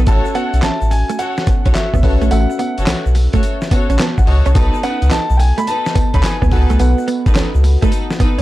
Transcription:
0.06 A1 A3 C#4 F#4 A4 C#5 E5 A5, kick, closed hi-hat, shaker
0.25 muted clean electric guitar stroke, shaker
0.35 B3 F#4 A4 C#5 F#5, closed hi-hat, shaker
0.54 B1, closed hi-hat, shaker
0.62 A1 C#4 A5, snare, clap, closed hi-hat, shaker
0.81 A1, shaker
0.91 G#5, muted clean electric guitar stroke, open hi-hat, shaker
1.09 A3, closed hi-hat, shaker
1.19 F#4 A4 C#5 F#5, muted clean electric guitar stroke, closed hi-hat, shaker
1.37 snare, shaker
1.47 B1 B3, kick, closed hi-hat, shaker
1.65 B1 C#4 F#4 A4 C#5, kick, closed hi-hat, shaker
1.75 E5, snare, clap, closed hi-hat, shaker
1.94 C#2 B3, kick, shaker
2.03 B1 C#4 F#4 A4 B4 C#5, muted clean electric guitar stroke, kick, open hi-hat
2.22 A#1 A3, closed hi-hat, shaker
2.31 A1 A3 C#4 F#4 A4 E5 F#5, closed hi-hat, tambourine, shaker
2.50 muted clean electric guitar stroke, shaker
2.59 B3 F#5, closed hi-hat, tambourine, shaker
2.77 F#1 F#4 A4 C#5, closed hi-hat, shaker
2.86 B1 C#4, snare, clap, closed hi-hat, tambourine, shaker
3.06 B1, shaker
3.15 muted clean electric guitar stroke, open hi-hat, tambourine, shaker
3.33 A3 F#4 A4 C#5, kick, closed hi-hat, shaker
3.43 muted clean electric guitar stroke, closed hi-hat, tambourine, shaker
3.62 snare, shaker
3.71 A1 B3 F#4 A4 C#5, kick, closed hi-hat, tambourine, shaker
3.90 A1 C#4, closed hi-hat, shaker
3.99 B3 A5, snare, clap, closed hi-hat, tambourine, shaker
4.18 A1 F#5, muted clean electric guitar stroke, kick, shaker
4.27 C#2 F#4 A4 C#5 D#5, open hi-hat
4.46 C2 C#4 C#5, closed hi-hat, shaker
4.55 B1 B3 D#4 F#4 A4 B4 D#5 A5, kick, closed hi-hat, tambourine, shaker
4.74 muted clean electric guitar stroke, shaker
4.83 C#4 D#4 A4 B4 F#5, closed hi-hat, tambourine, shaker
5.02 C#2, closed hi-hat, shaker
5.11 B1 D#4 A5, snare, clap, closed hi-hat, tambourine, shaker
5.30 B1, shaker
5.37 G5 G#5, muted clean electric guitar stroke, open hi-hat, tambourine, shaker
5.58 A3 B5, closed hi-hat, shaker
5.67 D#4 A4 B4 A5, muted clean electric guitar stroke, closed hi-hat, tambourine, shaker
5.86 snare, shaker
5.95 C#2 B3, kick, closed hi-hat, tambourine, shaker
6.14 C#2 C#4 D#4 A4 B4 B5, kick, closed hi-hat, shaker
6.23 G#5, snare, clap, closed hi-hat, tambourine, shaker
6.42 D#2 B3, kick, shaker
6.51 C#2 B3 D#4 F#4 A4 B4 F#5, muted clean electric guitar stroke, kick, open hi-hat
6.70 C2 A3, closed hi-hat, shaker
6.79 B1 B3 F#4 A4 B4 F#5, closed hi-hat, tambourine, shaker
6.98 muted clean electric guitar stroke, shaker
7.08 B3, closed hi-hat, tambourine, shaker
7.26 A1 D#4 A4 B4, kick, closed hi-hat, shaker
7.35 C#2 C#4, snare, clap, closed hi-hat, tambourine, shaker
7.55 C#2, shaker
7.64 muted clean electric guitar stroke, open hi-hat, tambourine, shaker
7.82 A3 D#4 A4 B4, kick, closed hi-hat, shaker
7.92 muted clean electric guitar stroke, closed hi-hat, tambourine, shaker
8.11 snare, shaker
8.20 B1 B3 D#4 A4 B4, kick, closed hi-hat, tambourine, shaker

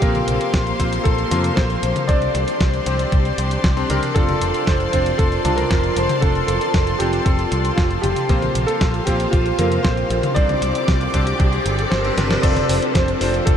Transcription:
Already playing: G4 F5
0.02 A#1 A#3 C4 F4 A#4 C5 C6, kick, closed hi-hat
0.15 closed hi-hat, high tom
0.28 A#1, closed hi-hat
0.41 closed hi-hat
0.54 A#1, kick, snare, closed hi-hat
0.67 closed hi-hat
0.80 A#1 A#3 C4 F4 C5, kick, closed hi-hat
0.93 closed hi-hat
1.04 A#1 A4, kick, closed hi-hat
1.18 closed hi-hat
1.31 F2 A#3 C4 F4 A#4, closed hi-hat, high tom
1.44 closed hi-hat
1.56 A#1 C5, kick, snare, closed hi-hat
1.70 closed hi-hat
1.83 A#1, closed hi-hat
1.96 closed hi-hat, high tom
2.07 C2 C4 D4 G4 C5 D5 C6, kick, closed hi-hat
2.22 closed hi-hat
2.35 C2, closed hi-hat
2.48 closed hi-hat
2.61 C2, kick, snare, closed hi-hat
2.74 closed hi-hat
2.86 C2 C4 D4 G4 C5, closed hi-hat
2.99 closed hi-hat
3.12 C2, kick, closed hi-hat
3.25 closed hi-hat
3.38 C2, closed hi-hat
3.51 closed hi-hat
3.64 C2, kick, snare, closed hi-hat
3.77 C4 D4 G4 C5, closed hi-hat
3.90 C2 C4 D4 G4 A#4, closed hi-hat, high tom
4.03 closed hi-hat
4.15 F1 C4 D4 F4 A4 A5, kick, closed hi-hat
4.29 closed hi-hat, high tom
4.41 F1, closed hi-hat
4.54 closed hi-hat
4.66 F1 C5, kick, snare, closed hi-hat
4.80 closed hi-hat
4.92 F1 C4 D4 F4 C5, kick, closed hi-hat
5.06 closed hi-hat
5.18 F1 A4, kick, closed hi-hat
5.32 closed hi-hat
5.45 C2 C4 D4 F4 A5, closed hi-hat, high tom
5.56 A#4, closed hi-hat
5.71 F1, kick, snare, closed hi-hat
5.84 closed hi-hat
5.95 F1 C5, closed hi-hat
6.09 closed hi-hat, high tom
6.21 F1 C4 D4 F4 A4, kick, closed hi-hat
6.35 closed hi-hat
6.47 F1 A4, closed hi-hat
6.61 closed hi-hat
6.74 F1, kick, snare, closed hi-hat
6.87 closed hi-hat
6.99 F1 C4 D4 F4 G4 A4, closed hi-hat
7.13 closed hi-hat
7.24 F1 A4, kick, closed hi-hat
7.39 closed hi-hat
7.52 C2, closed hi-hat
7.65 closed hi-hat
7.76 F1 F4, kick, snare, closed hi-hat
7.91 closed hi-hat
8.01 F1 G4, closed hi-hat, high tom
8.16 closed hi-hat
8.29 A#1 A#3 C4 F4 C5 F5, kick, closed hi-hat, riser
8.42 closed hi-hat, high tom
8.55 A#1, closed hi-hat
8.66 A4, closed hi-hat
8.81 A#1, kick, snare, closed hi-hat
8.94 closed hi-hat
9.05 A#1 A#3 C4 F4 G4 C5, kick, closed hi-hat
9.20 closed hi-hat
9.31 A#1 F4, kick, closed hi-hat
9.46 closed hi-hat
9.59 F2 A#3 C4 F4 A#4, closed hi-hat, high tom
9.72 closed hi-hat
9.83 A#1 C5, kick, snare, closed hi-hat
9.97 closed hi-hat
10.10 A#1, closed hi-hat
10.23 closed hi-hat, high tom
10.35 C2 C4 D4 G4 C5 D5 D6, kick, closed hi-hat
10.49 closed hi-hat, high tom
10.62 C2, closed hi-hat
10.75 closed hi-hat
10.88 C2, kick, snare, closed hi-hat
11.01 closed hi-hat
11.14 C2 C4 D4 G4 C5, kick, closed hi-hat
11.27 closed hi-hat
11.40 C2, kick, closed hi-hat
11.53 closed hi-hat
11.66 G1, closed hi-hat
11.79 closed hi-hat
11.90 G1 C5, snare, closed hi-hat
12.05 C4 D4 G4 C5, closed hi-hat
12.17 G1 C4 D4 G4 A#4, snare, closed hi-hat, high tom
12.31 snare, closed hi-hat
12.42 F1 F3 C4 D4 F4 A4 D5, kick, closed hi-hat, crash
12.57 closed hi-hat, high tom
12.69 F1, open hi-hat
12.82 closed hi-hat
12.94 F1 C5, kick, snare, closed hi-hat
13.08 closed hi-hat
13.21 F1 C4 D4 F4 C5, open hi-hat
13.34 closed hi-hat
13.45 F1 A4, kick, closed hi-hat

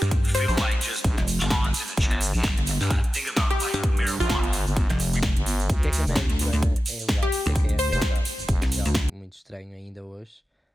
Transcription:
0.02 G2, closed hi-hat, shaker
0.11 kick, closed hi-hat, shaker
0.25 closed hi-hat
0.35 C5, open hi-hat, shaker
0.48 A#1 C5, shaker
0.57 kick, snare, closed hi-hat, shaker
0.71 closed hi-hat
0.81 open hi-hat, shaker
0.94 shaker
1.04 A#1, kick, closed hi-hat, shaker
1.17 F1, snare, closed hi-hat
1.28 open hi-hat, shaker
1.41 G1, closed hi-hat, shaker
1.50 kick, snare, closed hi-hat
1.65 closed hi-hat
1.74 open hi-hat, shaker
1.88 closed hi-hat, shaker
1.97 G1, kick, closed hi-hat, shaker
2.11 closed hi-hat
2.21 open hi-hat, shaker
2.34 A#1, shaker
2.43 G1, kick, snare, closed hi-hat, shaker
2.57 G1, closed hi-hat
2.67 open hi-hat, shaker
2.81 G2, shaker
2.90 kick, closed hi-hat, shaker
3.04 closed hi-hat
3.14 open hi-hat, shaker
3.27 closed hi-hat, shaker
3.36 kick, snare, closed hi-hat, shaker
3.51 G4, closed hi-hat
3.60 open hi-hat, shaker
3.73 G2, closed hi-hat, shaker
3.83 kick, closed hi-hat, shaker
3.97 closed hi-hat
4.07 open hi-hat, shaker
4.20 A#1 F4, shaker
4.29 G1, kick, snare, closed hi-hat, shaker
4.44 closed hi-hat
4.53 open hi-hat, shaker
4.67 G1, shaker
4.76 kick, closed hi-hat, shaker
4.90 F1, snare, closed hi-hat
5.00 open hi-hat, shaker
5.13 closed hi-hat, shaker
5.23 kick, snare, closed hi-hat, shaker
5.37 G1, closed hi-hat
5.46 open hi-hat, shaker
5.60 closed hi-hat, shaker
5.69 D2, kick, closed hi-hat, shaker
5.83 closed hi-hat
5.93 open hi-hat, shaker
6.06 F1, shaker
6.16 D2, kick, snare, closed hi-hat, shaker
6.29 D2, closed hi-hat
6.39 open hi-hat, shaker
6.53 D2, shaker
6.63 kick, closed hi-hat, shaker
6.76 closed hi-hat
6.86 open hi-hat, shaker
6.99 closed hi-hat, shaker
7.09 kick, snare, closed hi-hat, shaker
7.23 G4, closed hi-hat
7.32 open hi-hat, shaker
7.46 D2, closed hi-hat, shaker
7.55 kick, closed hi-hat, shaker
7.69 closed hi-hat
7.79 C5, open hi-hat, shaker
7.92 F1 C5, shaker
8.02 kick, snare, closed hi-hat, shaker
8.16 closed hi-hat
8.25 open hi-hat, shaker
8.39 shaker
8.49 F1, kick, closed hi-hat, shaker
8.62 C2, snare, closed hi-hat
8.72 open hi-hat, shaker
8.85 D2, closed hi-hat, shaker
8.95 kick, snare, closed hi-hat

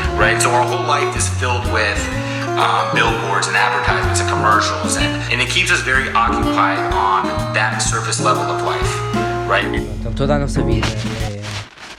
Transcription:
Already playing: D#2 D#3 G#3 C#4 F4
0.04 F4, kick, ride
0.20 A#2
0.67 F#4, closed hi-hat
1.00 F#4, open hi-hat
1.16 F#2, kick, open hi-hat
1.64 F2 D#4, closed hi-hat
1.96 C4, kick, open hi-hat
2.11 A#2 C#4, kick, open hi-hat
2.47 F4
2.60 A#4, closed hi-hat
2.79 C#5
2.92 D#3 G#3 C#4 F4 B4
3.07 B2 A#4, kick, open hi-hat
3.26 G#4
3.42 A#4
3.56 B4, closed hi-hat
3.87 A#2 F#4
4.03 F#2 F4, kick, open hi-hat
4.37 D#3 G#3 C#4 F4
4.51 D#4, closed hi-hat
4.83 C#4, snare, open hi-hat
4.99 A#1 D4, kick, open hi-hat
5.46 closed hi-hat
5.79 open hi-hat
5.94 F1, kick, open hi-hat
6.27 G#3 A#3 D4 F4, kick
6.42 A#2 D4, closed hi-hat
6.75 F4, open hi-hat
6.90 D#2 F#4, kick, open hi-hat
7.23 D#4, snare
7.37 A#2, closed hi-hat
7.72 snare, open hi-hat
7.86 A#1, kick, open hi-hat
8.18 D#3 G#3 C#4 F4
8.35 F4, closed hi-hat
8.67 F#4, open hi-hat
8.82 A#1 G#4, kick, open hi-hat
9.13 F4, snare, ride
9.61 G#3 A#3 D4 F4, open hi-hat
9.77 F1, kick, open hi-hat
10.25 high tom
10.41 floor tom
10.56 D#3 G#3 C#4 F4, floor tom
10.71 A#1, kick, crash
11.04 snare
11.20 C#2 F#5, kick, hi-hat pedal, ride

